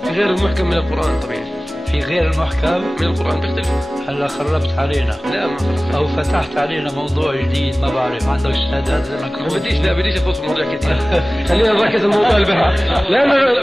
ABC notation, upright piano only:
X:1
M:4/4
L:1/8
Q:"Swing 16ths" 1/4=92
K:C#m
V:1 name="Upright piano"
[B,EGd]3 [B,EGd]4- [B,EGd] | [B,CFG]3 [B,CFG]4- [B,CFG] | [B,CFG]3 [B,CFG]4- [B,CFG] | [B,DEG]3 [B,EGd]4- [B,EGd] |
[B,EGd]3 [B,EGd]4- [B,EGd] |]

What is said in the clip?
في غير المحكم من القرآن طبيعي. في غير المحكم؟ من القرآن بيختلفوا. هلا خربت علينا. لا ما خرجت أو فتحت علينا موضوع جديد ما بعرف. عندك استعداد انك ما بديش لا؟ بديش اخوض في مواضيع كثيرة خلينا نركز على موضوع البحث لأنه